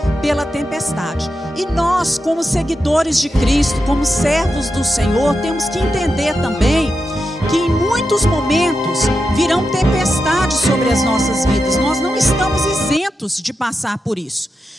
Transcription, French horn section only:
0.00 3.04 G3 medium
0.04 3.05 A#3 medium
3.36 4.14 C3 medium
4.18 4.96 G#3 medium
4.97 5.78 G#3 medium
5.79 6.34 G3 medium
6.33 6.60 F3 medium
6.60 7.41 D#3 medium
7.41 9.79 C3 loud
9.84 10.48 D#3 loud
10.65 11.44 C4 loud
11.46 12.24 C4 loud
12.24 12.97 D#3 loud

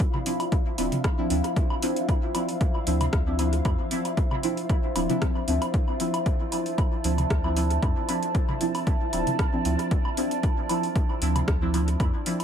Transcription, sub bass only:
0.78 0.89 D1 medium
1.30 1.41 D2 medium
2.87 3.08 D2 loud
3.13 3.61 D2 medium
3.65 3.76 F2 medium
4.96 5.06 D1 medium
5.48 5.59 D2 medium
7.04 7.25 D2 loud
7.30 7.78 D2 medium
7.83 7.93 F2 medium
9.13 9.24 D1 medium
9.65 9.76 D2 medium
11.22 11.42 D2 loud
11.48 11.96 D2 medium
12.00 12.11 F2 medium

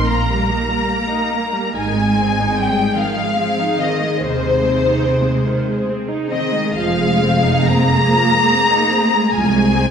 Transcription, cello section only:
0.08 1.72 A#3 medium
1.75 2.55 G#3 medium
2.57 2.97 G3 medium
2.98 3.80 F3 medium
3.80 4.22 D#3 medium
4.23 5.88 C3 medium
6.31 6.73 D#3 medium
6.76 7.68 F3 medium
7.68 9.34 A#3 medium
9.34 9.91 G#3 medium

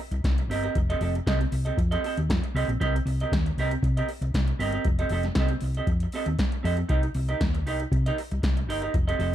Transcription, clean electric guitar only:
0.12 muted clean electric guitar stroke soft
0.25 muted clean electric guitar stroke soft
0.39 muted clean electric guitar stroke soft
0.50 0.64 C4 medium
0.50 0.64 G4 medium
0.50 0.63 A#4 medium
0.50 0.62 D#5 medium
0.63 0.75 C4 medium
0.63 0.76 G4 medium
0.63 0.76 A#4 medium
0.63 0.75 D#5 medium
0.76 muted clean electric guitar stroke soft
0.90 1.00 C4 medium
0.90 1.00 G4 medium
0.90 1.01 A4 medium
0.90 1.01 D#5 medium
1.01 1.14 C4 medium
1.01 1.15 G4 medium
1.01 1.15 A4 medium
1.01 1.15 D#5 medium
1.16 muted clean electric guitar stroke medium
1.27 1.43 C4 medium
1.27 1.40 G4 medium
1.27 1.40 A4 loud
1.27 1.39 D#5 loud
1.40 muted clean electric guitar stroke soft
1.52 muted clean electric guitar stroke soft
1.65 1.76 C4 medium
1.65 1.77 G4 medium
1.65 1.77 A4 medium
1.65 1.77 D#5 medium
1.77 muted clean electric guitar stroke soft
1.91 2.04 C4 medium
1.91 2.04 G4 medium
1.91 2.05 A4 medium
1.91 2.05 D#5 medium
2.05 2.17 C4 medium
2.05 2.18 G4 medium
2.05 2.18 A4 medium
2.05 2.17 D#5 medium
2.18 muted clean electric guitar stroke soft
2.30 muted clean electric guitar stroke soft
2.43 muted clean electric guitar stroke medium
2.55 2.72 C4 medium
2.55 2.69 G4 medium
2.55 2.68 A4 medium
2.55 2.68 D#5 loud
2.69 muted clean electric guitar stroke soft
2.80 2.97 C4 medium
2.80 2.95 G4 medium
2.80 2.94 A#4 medium
2.80 2.94 D#5 loud
2.95 muted clean electric guitar stroke soft
3.07 muted clean electric guitar stroke soft
3.21 3.33 C4 soft
3.21 3.33 G4 medium
3.21 3.33 A#4 medium
3.21 3.32 D#5 medium
3.46 muted clean electric guitar stroke soft
3.59 3.75 C4 medium
3.59 3.72 G4 medium
3.59 3.71 A#4 medium
3.59 3.71 D#5 loud
3.72 muted clean electric guitar stroke soft
3.84 muted clean electric guitar stroke soft
3.97 4.08 C4 medium
3.97 4.08 G4 medium
3.97 4.09 A#4 medium
3.97 4.09 D#5 medium
4.09 muted clean electric guitar stroke soft
4.23 muted clean electric guitar stroke soft
4.35 muted clean electric guitar stroke soft
4.48 muted clean electric guitar stroke soft
4.59 4.73 C4 medium
4.59 4.73 G4 loud
4.59 4.73 A#4 loud
4.59 4.72 D#5 medium
4.73 4.85 C4 medium
4.73 4.86 G4 medium
4.73 4.86 A#4 medium
4.73 4.85 D#5 medium
4.86 muted clean electric guitar stroke soft
4.99 5.10 C4 medium
4.99 5.11 G4 medium
4.99 5.11 A4 medium
4.99 5.11 D#5 medium
5.11 5.24 C4 medium
5.11 5.25 G4 medium
5.11 5.25 A4 medium
5.11 5.24 D#5 medium
5.25 muted clean electric guitar stroke soft
5.37 5.54 C4 medium
5.37 5.51 G4 medium
5.37 5.51 A4 medium
5.37 5.50 D#5 loud
5.51 muted clean electric guitar stroke soft
5.63 muted clean electric guitar stroke soft
5.77 5.87 C4 soft
5.77 5.88 G4 medium
5.77 5.88 A4 soft
5.77 5.88 D#5 medium
5.88 muted clean electric guitar stroke soft
6.03 muted clean electric guitar stroke soft
6.14 6.30 C4 medium
6.14 6.27 G4 medium
6.14 6.27 A4 medium
6.14 6.26 D#5 medium
6.28 muted clean electric guitar stroke soft
6.39 muted clean electric guitar stroke soft
6.52 muted clean electric guitar stroke soft
6.63 6.80 C4 medium
6.63 6.78 G4 medium
6.63 6.77 A4 medium
6.63 6.76 D#5 medium
6.78 muted clean electric guitar stroke soft
6.89 7.06 D#4 medium
6.89 7.03 G4 medium
6.89 7.03 A#4 medium
6.89 7.02 D#5 medium
7.03 muted clean electric guitar stroke soft
7.16 muted clean electric guitar stroke soft
7.29 7.42 D#4 soft
7.29 7.41 G4 medium
7.29 7.41 A#4 medium
7.29 7.41 D#5 medium
7.54 muted clean electric guitar stroke soft
7.67 7.83 D#4 medium
7.67 7.81 G4 medium
7.67 7.80 A#4 medium
7.67 7.80 D#5 medium
7.81 muted clean electric guitar stroke soft
7.93 muted clean electric guitar stroke soft
8.06 8.18 D#4 medium
8.06 8.18 G4 medium
8.06 8.19 A#4 medium
8.06 8.19 D#5 medium
8.19 muted clean electric guitar stroke soft
8.31 muted clean electric guitar stroke soft
8.42 muted clean electric guitar stroke soft
8.57 muted clean electric guitar stroke medium
8.69 8.82 D#4 medium
8.69 8.82 G4 medium
8.69 8.81 A#4 medium
8.69 8.81 D#5 medium
8.82 8.94 D#4 medium
8.82 8.93 G4 medium
8.82 8.94 A#4 medium
8.82 8.94 D#5 medium
8.94 muted clean electric guitar stroke soft
9.08 9.17 C4 medium
9.08 9.18 G4 medium
9.08 9.19 A4 medium
9.08 9.20 D#5 medium
9.19 9.33 C4 medium
9.19 9.33 G4 medium
9.19 9.33 A4 medium
9.19 9.33 D#5 medium

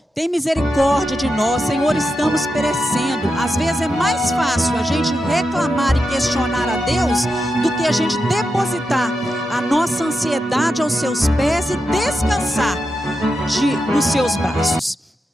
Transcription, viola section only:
0.56 0.88 D4 soft
0.56 0.89 F#4 soft
0.89 1.21 D4 soft
0.89 1.21 F#4 soft
1.22 1.55 D4 soft
1.22 1.55 F#4 soft
1.56 1.88 D4 soft
1.56 1.88 F#4 soft
1.89 2.21 D4 soft
1.89 2.21 F#4 soft
2.22 2.55 D4 soft
2.22 2.55 F#4 soft
2.56 2.88 D4 soft
2.56 2.88 F#4 soft
2.89 3.22 D4 soft
2.89 3.22 F#4 soft
3.22 3.54 B3 soft
3.22 3.54 E4 soft
3.55 3.86 B3 soft
3.55 3.87 E4 soft
3.88 4.21 B3 soft
3.88 4.21 E4 soft
4.22 4.53 B3 soft
4.22 4.53 E4 soft
4.54 4.87 B3 soft
4.54 4.87 E4 soft
4.88 5.20 B3 soft
4.88 5.20 E4 soft
5.21 5.54 B3 soft
5.21 5.54 E4 soft
5.55 5.88 B3 soft
5.55 5.88 E4 soft
5.89 6.22 B3 soft
5.89 6.21 F#4 medium
6.23 6.55 B3 soft
6.23 6.55 F#4 soft
6.56 6.88 B3 soft
6.56 6.88 F#4 medium
6.89 7.21 B3 soft
6.89 7.21 F#4 soft
7.22 7.55 B3 soft
7.22 7.55 F#4 soft
7.56 7.88 B3 soft
7.56 7.88 F#4 soft
7.89 8.21 B3 soft
7.89 8.21 F#4 soft
8.22 8.54 B3 soft
8.22 8.53 F#4 soft
8.55 8.88 B3 soft
8.55 8.87 F#4 soft
8.89 9.21 B3 soft
8.89 9.21 F#4 soft
9.22 9.53 B3 soft
9.22 9.53 F#4 soft
9.55 9.86 B3 soft
9.55 9.86 F#4 soft
9.87 10.20 B3 soft
9.87 10.20 F#4 soft
10.21 10.54 B3 soft
10.21 10.54 F#4 soft
10.55 10.86 B3 soft
10.55 10.87 F#4 soft
10.88 11.21 B3 soft
10.88 11.21 F#4 soft
11.20 11.37 D3 medium
11.20 11.37 A3 soft
11.38 11.45 F#3 soft
11.38 11.45 D4 soft
11.71 11.78 F#3 soft
11.71 11.78 D4 soft
11.87 12.03 D3 medium
11.87 12.03 A3 soft
12.05 12.12 F#3 soft
12.05 12.12 D4 soft
12.21 12.28 A3 soft
12.21 12.29 F#4 soft
12.37 12.44 F#3 soft
12.37 12.44 D4 soft
12.54 12.70 D3 medium
12.54 12.70 A3 medium
13.04 13.11 F#3 soft
13.04 13.11 D4 soft
13.20 13.37 D3 soft
13.20 13.36 A3 medium
13.37 13.44 F#3 soft
13.37 13.44 D4 soft
13.54 13.61 A3 soft
13.54 13.61 F#4 soft
13.71 13.78 F#3 soft
13.71 13.78 D4 soft
13.87 14.03 E3 medium
13.87 14.03 G#3 medium
14.04 14.12 E3 soft
14.04 14.11 B3 soft
14.38 14.45 E3 soft
14.38 14.45 B3 soft
14.55 14.71 E3 medium
14.55 14.71 G#3 medium
14.72 14.78 E3 soft
14.72 14.78 B3 soft

